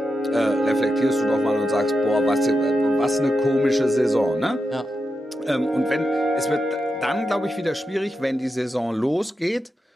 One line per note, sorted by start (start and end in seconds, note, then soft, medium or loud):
0.00 4.77 C#4 medium
0.00 1.50 D#4 medium
0.00 4.77 G#4 medium
0.00 1.49 A#4 medium
0.00 4.77 C5 medium
0.10 4.77 D#5 medium
4.77 8.25 D#4 medium
4.87 8.25 A#4 medium
4.97 8.25 C#5 medium
5.07 8.25 F5 medium
5.18 8.25 F#5 medium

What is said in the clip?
äh, reflektierst du nochmal und sagst, boah, was, was eine komische Saison, ne? ja. Ähm, und wenn, es wird dann, glaube ich, wieder schwierig, wenn die Saison losgeht